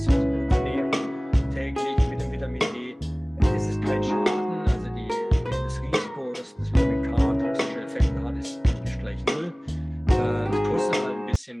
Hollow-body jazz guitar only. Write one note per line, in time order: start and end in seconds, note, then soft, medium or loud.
0.00 0.53 E4 medium
0.51 1.30 F#4 medium
1.76 2.97 G#4 medium
4.26 5.09 F#4 medium
5.10 5.42 A#4 medium
5.46 5.51 B4 medium
5.52 5.93 C5 medium
5.93 6.76 A#4 loud
6.77 9.22 B4 loud
10.11 10.45 F#4 loud
10.45 10.51 G4 medium
10.53 11.35 G#4 medium